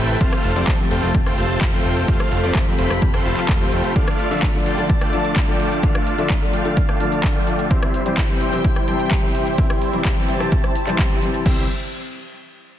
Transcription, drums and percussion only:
0.09 closed hi-hat medium
0.21 kick loud
0.21 closed hi-hat medium
0.33 cross-stick medium
0.33 closed hi-hat soft
0.44 open hi-hat loud
0.56 closed hi-hat soft
0.68 kick loud
0.68 clap loud
0.68 closed hi-hat medium
0.79 closed hi-hat soft
0.91 open hi-hat loud
1.03 closed hi-hat medium
1.15 kick loud
1.15 closed hi-hat medium
1.26 cross-stick medium
1.26 closed hi-hat soft
1.38 open hi-hat loud
1.50 closed hi-hat soft
1.61 kick loud
1.61 clap loud
1.61 closed hi-hat medium
1.85 open hi-hat loud
1.97 closed hi-hat soft
2.08 kick loud
2.08 closed hi-hat medium
2.20 cross-stick medium
2.20 closed hi-hat soft
2.32 open hi-hat loud
2.43 closed hi-hat medium
2.55 kick loud
2.55 clap loud
2.55 closed hi-hat medium
2.67 closed hi-hat soft
2.79 open hi-hat loud
2.90 cross-stick medium
2.90 closed hi-hat soft
3.02 kick loud
3.02 closed hi-hat medium
3.14 cross-stick medium
3.14 closed hi-hat soft
3.25 open hi-hat loud
3.37 clap soft
3.37 closed hi-hat soft
3.49 kick loud
3.49 clap loud
3.49 closed hi-hat medium
3.72 open hi-hat loud
3.84 closed hi-hat medium
3.96 kick loud
3.96 closed hi-hat medium
4.08 cross-stick medium
4.08 closed hi-hat soft
4.19 open hi-hat loud
4.31 closed hi-hat soft
4.43 kick loud
4.43 clap loud
4.43 closed hi-hat medium
4.54 closed hi-hat soft
4.66 open hi-hat loud
4.78 closed hi-hat medium
4.90 kick loud
4.90 closed hi-hat medium
5.01 cross-stick medium
5.01 closed hi-hat soft
5.13 open hi-hat loud
5.25 closed hi-hat soft
5.36 kick loud
5.36 clap loud
5.36 closed hi-hat medium
5.60 open hi-hat loud
5.72 closed hi-hat medium
5.83 kick loud
5.83 closed hi-hat medium
5.95 cross-stick medium
5.95 closed hi-hat soft
6.07 open hi-hat loud
6.18 closed hi-hat medium
6.30 kick loud
6.30 clap loud
6.30 closed hi-hat medium
6.42 closed hi-hat soft
6.54 open hi-hat loud
6.65 closed hi-hat medium
6.77 kick loud
6.77 closed hi-hat medium
6.89 cross-stick medium
6.89 closed hi-hat soft
7.00 open hi-hat loud
7.12 closed hi-hat medium
7.24 kick loud
7.24 clap loud
7.24 closed hi-hat medium
7.47 open hi-hat loud
7.59 closed hi-hat medium
7.71 kick loud
7.71 closed hi-hat medium
7.83 cross-stick medium
7.83 closed hi-hat soft
7.94 open hi-hat loud
8.06 closed hi-hat medium
8.18 kick loud
8.18 clap loud
8.18 closed hi-hat medium
8.29 closed hi-hat soft
8.41 open hi-hat loud
8.53 closed hi-hat medium
8.64 kick loud
8.64 closed hi-hat medium
8.76 cross-stick medium
8.76 closed hi-hat soft
8.88 open hi-hat loud
9.00 closed hi-hat medium
9.11 kick loud
9.11 clap loud
9.11 closed hi-hat medium
9.35 open hi-hat loud
9.47 closed hi-hat medium
9.58 kick loud
9.58 closed hi-hat medium
9.70 cross-stick medium
9.70 closed hi-hat soft
9.82 open hi-hat loud
9.93 closed hi-hat medium
10.05 kick loud
10.05 clap loud
10.05 closed hi-hat medium
10.17 closed hi-hat soft
10.29 open hi-hat loud
10.40 cross-stick medium
10.40 closed hi-hat medium
10.52 kick loud
10.52 closed hi-hat medium
10.64 cross-stick medium
10.64 closed hi-hat soft
10.76 open hi-hat loud
10.87 clap soft
10.87 closed hi-hat medium
10.99 kick loud
10.99 clap loud
10.99 closed hi-hat medium
11.11 closed hi-hat soft
11.22 open hi-hat loud
11.34 closed hi-hat medium
11.46 kick loud
11.46 crash medium

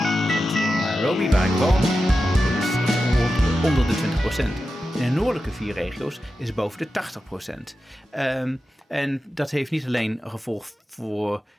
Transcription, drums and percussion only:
1.32 kick loud
1.32 crash medium
1.58 tambourine medium
1.58 crash medium
1.71 kick medium
1.82 snare loud
1.82 tambourine loud
1.82 crash medium
2.09 kick medium
2.09 crash medium
2.35 kick loud
2.35 tambourine medium
2.35 crash medium
2.61 tambourine medium
2.61 crash medium
2.86 snare loud
2.86 tambourine medium
2.86 crash medium
3.13 kick medium
3.13 tambourine soft
3.13 crash medium
3.27 snare soft
3.39 kick loud
3.39 crash medium
3.64 tambourine medium
3.64 crash medium
3.78 kick medium
3.90 snare loud
3.90 tambourine medium
3.90 crash medium
4.16 kick medium
4.16 crash medium
4.41 kick loud
4.41 tambourine medium
4.41 crash medium
4.68 tambourine medium
4.68 crash medium
4.93 snare loud
4.93 tambourine medium
4.93 crash medium
5.19 kick medium
5.19 tambourine soft
5.19 crash medium
5.45 kick loud
5.45 crash medium
5.70 snare soft
5.70 tambourine medium
5.70 crash medium
5.84 kick medium
5.96 snare loud
5.96 tambourine loud
5.96 crash medium
6.22 kick medium
6.22 tambourine medium
6.22 crash medium
6.48 kick loud
6.48 tambourine medium
6.48 crash medium
6.74 tambourine medium
6.74 crash medium
7.00 snare loud
7.00 tambourine medium
7.00 crash medium
7.26 kick medium
7.26 tambourine soft
7.26 crash medium
7.52 kick loud
7.52 tambourine soft
7.52 crash medium
7.77 tambourine medium
7.77 crash medium
7.91 kick medium
8.02 snare loud
8.02 tambourine loud
8.02 crash medium
8.29 kick medium
8.29 tambourine medium
8.29 crash medium
8.55 kick loud
8.55 tambourine medium
8.55 crash medium
8.81 tambourine medium
8.81 crash medium
9.06 snare loud
9.06 tambourine medium
9.06 crash medium
9.32 kick medium
9.32 crash medium

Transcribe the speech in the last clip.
rond, rond Nairobi, waar ik woon, armoede is, is rond, onder de 20%. In de noordelijke vier regio's is het boven de 80%. Um, en dat heeft niet alleen een gevolg voor